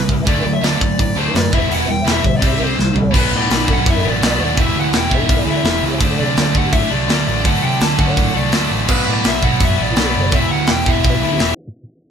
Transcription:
0.08 picked electric bass C#2, distorted electric guitar C3 G3, kick
0.25 picked electric bass D2, distorted electric guitar D3 F#3 A3 D4, kick, open hi-hat
0.29 lead electric guitar D5
0.44 picked electric bass D2, distorted electric guitar D3 F#3 A3
0.54 lead electric guitar E5
0.61 picked electric bass D2, distorted electric guitar D3 F#3 A3, lead electric guitar D5, snare, open hi-hat
0.65 distorted electric guitar D4
0.81 picked electric bass D2, distorted electric guitar D3 F#3 A3, lead electric guitar D5, kick
0.98 picked electric bass A2, distorted electric guitar D3 F#3 A3, lead electric guitar D5, kick, open hi-hat
1.15 picked electric bass D2, distorted electric guitar D3 F#3 A3 D4, lead electric guitar C5
1.34 picked electric bass F#2, distorted electric guitar D3 F#3 A3, lead electric guitar D5, snare, open hi-hat
1.52 picked electric bass E1, distorted electric guitar E2 B2 E3 G3 B3, lead electric guitar E5, kick
1.68 picked electric bass E1, distorted electric guitar E2 B2 E3 G3 B3, open hi-hat
1.74 lead electric guitar F#5
1.88 picked electric bass E1, distorted electric guitar E2 B2 E3 G3, lead electric guitar G5
2.04 picked electric bass E1, distorted electric guitar E2 B2 E3 G3 B3, snare, open hi-hat
2.11 lead electric guitar E5
2.22 picked electric bass D2, distorted electric guitar E2 B2 E3 G3, kick
2.37 lead electric guitar D5
2.41 picked electric bass C2, distorted electric guitar C3 G3 C4, kick, open hi-hat
2.47 lead electric guitar E5
2.59 picked electric bass C2, distorted electric guitar C3 G3 C4, lead electric guitar C5
2.78 picked electric bass C2, distorted electric guitar C3 G3, snare
2.93 picked electric bass C2, distorted electric guitar C3 G3, floor tom
3.10 picked electric bass B1, distorted electric guitar B2 F#3 B3 D4 F#4, kick
3.15 lead electric guitar B4, crash
3.32 picked electric bass A2
3.36 lead electric guitar D5
3.51 picked electric bass B1, snare, open hi-hat
3.65 picked electric bass B1, distorted electric guitar B2 F#3 B3 D4 F#4, kick
3.73 lead electric guitar F#5
3.86 picked electric bass F#2, lead electric guitar E5, kick, open hi-hat
4.03 picked electric bass A1, distorted electric guitar B2 F#3 B3
4.09 lead electric guitar D5
4.20 picked electric bass B1, distorted electric guitar B2 F#3 B3 D4 F#4, snare, open hi-hat
4.27 lead electric guitar D5
4.39 picked electric bass D#2
4.44 lead electric guitar D5
4.55 picked electric bass E1, distorted electric guitar E2 B2 E3 B3 E4, kick, open hi-hat
4.59 distorted electric guitar G4, lead electric guitar E5
4.75 picked electric bass D2
4.79 lead electric guitar F#5
4.93 picked electric bass E1, snare, open hi-hat
4.97 lead electric guitar G5
5.08 picked electric bass E1, distorted electric guitar E3 B3 E4 G4, kick
5.14 lead electric guitar E5
5.29 picked electric bass B1, kick, open hi-hat
5.33 lead electric guitar E5
5.45 picked electric bass D2, distorted electric guitar E2 B2 E3
5.51 lead electric guitar E5
5.62 picked electric bass E1, distorted electric guitar E2 B2 E3 B3, snare, open hi-hat
5.67 distorted electric guitar E4 G4
5.83 picked electric bass C#2
5.99 picked electric bass D2, distorted electric guitar D3 F#3 A3 D4 F#4, kick, open hi-hat
6.05 lead electric guitar C5
6.20 picked electric bass C3, lead electric guitar D5
6.37 picked electric bass D2, snare, open hi-hat
6.53 picked electric bass D2, distorted electric guitar D3 F#3 A3 D4 F#4, kick
6.57 lead electric guitar F#5
6.73 picked electric bass A2, lead electric guitar E5, kick, open hi-hat
6.90 picked electric bass C2, distorted electric guitar D3 A3 D4, lead electric guitar D5
7.06 picked electric bass D2, distorted electric guitar D3 F#3 A3 D4 F#4, snare, open hi-hat
7.27 picked electric bass A1, lead electric guitar D5
7.43 picked electric bass D2, distorted electric guitar D3 F#3 A3 D4 F#4, lead electric guitar F#5, kick, open hi-hat
7.63 picked electric bass C3, lead electric guitar G5
7.81 picked electric bass D2, lead electric guitar A5, snare, open hi-hat
7.97 picked electric bass D2, distorted electric guitar D3 F#3 A3 D4 F#4, lead electric guitar F#5, kick
8.17 picked electric bass A2, kick, open hi-hat
8.34 picked electric bass C2, distorted electric guitar D3 A3 D4, lead electric guitar D5
8.50 picked electric bass D2, distorted electric guitar D3 F#3 A3 D4 F#4, snare, open hi-hat
8.72 picked electric bass A1
8.87 picked electric bass B1, distorted electric guitar B2 F#3 B3 D4 F#4, lead electric guitar B4, kick, crash
9.08 picked electric bass A2, lead electric guitar D5
9.24 picked electric bass B1, lead electric guitar E5, snare, open hi-hat
9.40 picked electric bass B1, distorted electric guitar B2 F#3 B3 D4 F#4, kick
9.44 lead electric guitar F#5
9.60 picked electric bass F#2, kick, open hi-hat
9.64 lead electric guitar E5
9.76 picked electric bass A1, distorted electric guitar B2 F#3 B3
9.83 lead electric guitar D5
9.95 picked electric bass B1, distorted electric guitar B2 F#3 B3 D4 F#4, snare, open hi-hat
10.16 picked electric bass F#1, lead electric guitar D5
10.30 picked electric bass E1, distorted electric guitar E2 B2 E3 B3 E4 G4, kick, open hi-hat
10.35 lead electric guitar E5
10.51 picked electric bass D2, lead electric guitar F#5
10.67 picked electric bass E1, snare, open hi-hat
10.71 lead electric guitar G5
10.85 picked electric bass E1, distorted electric guitar E3 B3 E4 G4, lead electric guitar E5, kick
11.04 picked electric bass B1, lead electric guitar E5, kick, open hi-hat
11.20 picked electric bass D2, distorted electric guitar B2 E3, lead electric guitar E5
11.24 distorted electric guitar E2
11.39 picked electric bass E1, distorted electric guitar E2 B2 E3 B3 E4 G4, snare, open hi-hat

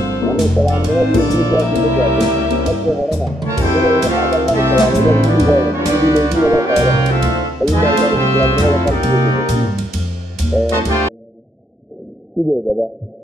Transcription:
Already playing: upright bass G1, trombone section D3 F3 C4, saxophone section A#3 F4 A4 C5
0.22 grand piano A#3 D4 F4 G4 A4
0.39 upright bass F1, kick, snare, hi-hat pedal, ride
0.68 trombone section F3 A#3 D4, saxophone section A#3 F4 A4 D5, ride
0.83 upright bass A1, saxophone section A3 D4 F4 C5, trombone section C4, kick, ride
1.13 trombone section F3 A#3 D4, grand piano A#3 D4 F4 G4 A4, saxophone section A#3 F4 A4 D5, kick, crash
1.30 upright bass A#1, hi-hat pedal
1.59 trombone section G3 A#3 E4, saxophone section C#4 G4 A#4 E5, ride
1.75 upright bass C2, grand piano A#3 C#4 E4 G4 C5, kick, ride
2.20 upright bass C#2, kick, snare, hi-hat pedal, ride
2.50 grand piano A#3 C#4 E4 G4 C5, ride
2.66 upright bass G2, kick, ride
2.96 muted upright bass stroke
3.11 upright bass E2, hi-hat pedal, mid tom
3.27 mid tom
3.41 trombone section A3, mid tom
3.46 trumpet section F4 A#4 C#5 A5
3.57 upright bass F2, trombone section C4 E4 G4, kick, crash
3.61 trumpet section E4 A4 C5 G5
4.02 upright bass D2, trombone section A3 C4 F4, kick, hi-hat pedal, ride
4.06 trumpet section C4 G4 A4 F5
4.32 ride
4.48 upright bass C2, trombone section A3 C4 E4, kick, ride
4.53 trumpet section C4 G4 A4 E5
4.78 trombone section C4, snare, ride
4.82 trombone section E3 A3, trumpet section A3 E4 G4 C5
4.93 upright bass A1, hi-hat pedal
5.23 trombone section E3 G3 B3 D4 E4, trumpet section B3 F#4 G4 D5, ride
5.40 upright bass E2, kick, ride
5.72 trombone section G3 B3 D4, trumpet section B3 F#4 G4 D5
5.83 upright bass C#2, trombone section E3 G3 D4 F#4, kick, hi-hat pedal, ride
6.16 ride
6.31 upright bass D#2, trombone section A#3 C#4 F4, trumpet section C#4 G4 A#4 F5, kick, ride
6.64 trombone section A#3 C#4 G4, trumpet section F4 A#4 C#5 G5
6.73 upright bass C2, trombone section F3 C#4 D#4 G4, kick, hi-hat pedal, ride
7.06 trumpet section C4, ride
7.10 trombone section A3 C4 F4, trumpet section A4 E5 F5
7.20 upright bass D2, trombone section F3 D4 E4 C5, kick, ride
7.67 upright bass E2, trombone section C3 F3 A3, kick, hi-hat pedal, ride
7.73 trumpet section F4 C5 E5 A5
7.95 trombone section F3 D4 E4 C5, muted upright bass stroke, snare, ride
8.13 upright bass C2, trombone section A3 C4 G4, trumpet section F4 C5 E5 G5, kick
8.43 kick
8.58 upright bass F2, trombone section A3 C4 F4, trumpet section E4, kick, snare, hi-hat pedal, ride
8.62 trumpet section C4 A4 F5
8.87 trombone section A#3 D#4 G4, trumpet section D#4 A#4, kick, ride
8.91 trumpet section D5 G5
9.03 upright bass C3, kick, ride
9.31 trombone section A#3 D4 D#4 C5, muted upright bass stroke
9.49 upright bass A#2, kick, hi-hat pedal, ride
9.64 upright bass G2
9.78 upright bass D#2, ride
9.93 upright bass F2, kick, ride
10.39 upright bass D#2, kick, hi-hat pedal, ride
10.69 trombone section C3 D#3 A3, trumpet section F#4 C5 D#5 A5, ride
10.85 upright bass D2, trombone section A3 D4 G4, trumpet section F4 C5 D5 G5, kick, ride

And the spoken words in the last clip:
yani islaamnimada iyo diinta halkii ka gaadhay markii horena wuxuu waxaadan la islaamay wa gurigaagan sidii laygu wado xoolo ayuunbaa ilaahay islaamnimada qalbigeyga dejiyey sideedaba